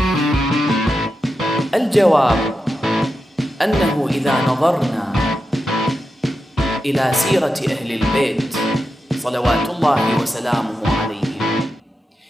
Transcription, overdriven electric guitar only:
0.00 0.15 F#3 loud
0.15 0.33 D3 loud
0.33 0.50 C#3 loud
0.51 0.69 D3 loud
0.69 0.86 A2 loud
0.87 1.02 A2 medium
0.87 1.03 E3 medium
0.87 1.03 A3 medium
0.87 1.03 C#4 medium
0.87 1.03 E4 loud
1.40 1.55 A2 medium
1.40 1.55 E3 medium
1.40 1.56 A3 loud
1.40 1.56 C#4 loud
1.40 1.56 E4 loud
2.29 2.45 A2 medium
2.29 2.45 E3 medium
2.29 2.46 A3 medium
2.29 2.46 C#4 medium
2.29 2.46 E4 medium
2.83 2.98 A2 loud
2.83 2.99 E3 loud
2.83 2.99 A3 loud
2.83 2.99 C#4 loud
2.83 2.99 E4 loud
3.73 3.88 A2 medium
3.73 3.88 E3 medium
3.73 3.89 A3 loud
3.73 3.89 C#4 loud
3.73 3.90 E4 medium
4.27 4.42 A2 medium
4.27 4.42 E3 loud
4.27 4.43 A3 loud
4.27 4.43 C#4 loud
4.27 4.43 E4 loud
5.14 5.30 A2 medium
5.14 5.31 E3 medium
5.14 5.31 A3 medium
5.14 5.31 C#4 medium
5.14 5.31 E4 medium
5.67 5.83 A2 loud
5.67 5.83 E3 loud
5.67 5.84 A3 loud
5.67 5.84 C#4 loud
5.67 5.85 E4 loud
6.58 6.73 A2 medium
6.58 6.74 E3 loud
6.58 6.74 A3 medium
6.58 6.74 C#4 medium
6.58 6.75 E4 medium
7.12 7.27 A2 medium
7.12 7.27 E3 medium
7.12 7.27 A3 loud
7.12 7.28 C#4 loud
7.12 7.28 E4 loud
8.01 8.16 A2 medium
8.01 8.17 E3 loud
8.01 8.17 A3 medium
8.01 8.17 C#4 loud
8.01 8.17 E4 loud
8.55 8.70 A2 loud
8.55 8.71 E3 loud
8.55 8.71 A3 loud
8.55 8.71 C#4 loud
8.55 8.71 E4 loud
9.45 9.60 A2 medium
9.45 9.60 E3 medium
9.45 9.60 A3 medium
9.45 9.61 C#4 medium
9.45 9.61 E4 loud
9.97 10.12 A2 medium
9.97 10.13 E3 medium
9.97 10.13 A3 loud
9.97 10.13 C#4 loud
9.97 10.14 E4 loud
10.85 11.01 A2 medium
10.85 11.02 E3 medium
10.85 11.03 A3 medium
10.85 11.03 C#4 loud
10.85 11.03 E4 medium
11.40 11.56 A2 medium
11.40 11.56 E3 loud
11.40 11.56 A3 loud
11.40 11.57 C#4 loud
11.40 11.57 E4 loud

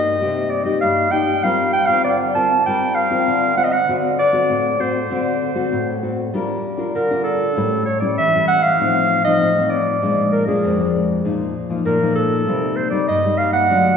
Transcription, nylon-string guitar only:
0.00 0.17 G2 medium
0.00 0.15 A#3 medium
0.00 0.15 D#4 medium
0.00 0.15 G4 medium
0.20 0.79 C3 medium
0.20 0.49 A#3 medium
0.20 0.49 D#4 medium
0.20 0.50 G4 medium
0.65 1.06 A#3 medium
0.65 1.07 D#4 medium
0.65 1.07 G4 medium
0.82 1.40 G2 medium
1.12 1.32 A#3 medium
1.12 1.32 D#4 medium
1.12 1.32 G4 medium
1.43 2.01 G3 medium
1.43 1.72 C4 medium
1.43 1.72 F4 medium
1.43 1.72 A#4 medium
1.88 2.30 C4 medium
1.88 2.30 F4 medium
1.88 2.30 A#4 medium
2.05 2.63 D3 medium
2.35 2.61 C4 medium
2.35 2.61 F4 medium
2.35 2.61 A#4 medium
2.67 3.24 G3 medium
2.67 3.07 C4 soft
2.67 3.07 F4 medium
2.67 3.08 A#4 medium
3.10 3.52 C4 medium
3.10 3.52 F4 medium
3.10 3.53 A#4 medium
3.27 3.85 D3 medium
3.57 3.75 C4 medium
3.57 3.76 F4 soft
3.57 3.76 A#4 medium
3.89 4.47 D3 medium
3.89 4.17 C4 medium
3.89 4.17 F#4 medium
3.89 4.17 A4 medium
4.32 4.74 C4 medium
4.32 4.75 F#4 medium
4.32 4.75 A4 medium
4.49 5.07 A2 medium
4.79 4.98 C4 medium
4.79 4.98 F#4 soft
4.79 4.98 A4 medium
5.10 5.69 D3 medium
5.10 5.52 C4 medium
5.10 5.52 F#4 medium
5.10 5.52 A4 medium
5.55 5.97 C4 medium
5.55 5.97 F#4 medium
5.55 5.97 A4 medium
5.72 6.30 A2 medium
6.02 6.28 C4 medium
6.02 6.29 F#4 medium
6.02 6.29 A4 medium
6.34 6.92 G3 medium
6.34 6.63 D4 medium
6.34 6.63 F4 soft
6.34 6.63 A#4 medium
6.77 7.04 D4 medium
6.77 7.05 F4 medium
6.77 7.05 A#4 medium
6.95 7.53 D3 medium
7.11 7.52 D4 medium
7.11 7.52 F4 medium
7.11 7.52 A#4 medium
7.56 8.15 A2 medium
7.56 7.85 G3 medium
7.56 7.85 C#4 medium
7.56 7.85 E4 medium
8.01 8.27 G3 medium
8.01 8.28 C#4 medium
8.01 8.28 E4 medium
8.19 8.76 E3 medium
8.34 8.75 G3 medium
8.34 8.75 C#4 medium
8.34 8.75 E4 medium
8.80 9.38 A2 medium
8.80 9.21 F3 medium
8.80 9.21 C4 medium
8.80 9.21 D#4 medium
9.25 9.51 F3 medium
9.25 9.51 C4 medium
9.25 9.51 D#4 medium
9.41 9.99 A2 medium
9.57 9.98 F3 medium
9.57 9.98 C4 medium
9.57 9.98 D#4 medium
10.02 10.60 A#2 medium
10.02 10.43 F3 medium
10.02 10.43 G#3 medium
10.02 10.44 D4 medium
10.47 10.73 F3 medium
10.47 10.73 G#3 medium
10.47 10.74 D4 medium
10.64 11.22 F2 medium
10.79 11.20 F3 medium
10.79 11.20 G#3 medium
10.79 11.21 D4 medium
11.25 11.83 A#2 medium
11.25 11.53 F3 medium
11.25 11.54 A#3 medium
11.25 11.54 D#4 medium
11.69 11.96 F3 medium
11.69 11.96 A#3 medium
11.69 11.96 D#4 medium
11.85 12.44 A#2 medium
12.02 12.43 F3 medium
12.02 12.43 A#3 medium
12.02 12.43 D#4 medium
12.47 13.06 C3 medium
12.47 12.89 G3 medium
12.47 12.89 A#3 medium
12.47 12.89 D#4 medium
12.91 13.18 G3 medium
12.91 13.18 A#3 medium
12.91 13.19 D#4 medium
13.08 13.67 G2 medium
13.25 13.66 G3 medium
13.25 13.66 A#3 medium
13.25 13.66 D#4 medium
13.70 13.97 D3 medium
13.70 13.97 F#3 medium
13.70 13.97 A3 medium
13.70 13.97 D4 medium

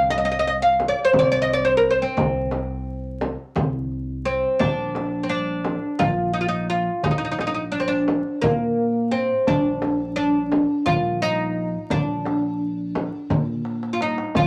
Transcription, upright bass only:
0.00 0.90 C2 medium
1.13 2.00 C2 medium
2.17 3.32 C2 medium
3.56 4.42 C2 medium
4.60 5.75 A#1 medium
6.00 6.86 A#1 medium
7.04 8.19 A#1 medium
8.43 9.30 A#2 medium
9.48 10.63 A#1 medium
10.87 11.73 A#1 loud
11.90 13.06 A#1 medium
13.31 14.17 A#2 medium
14.36 14.46 A#1 medium

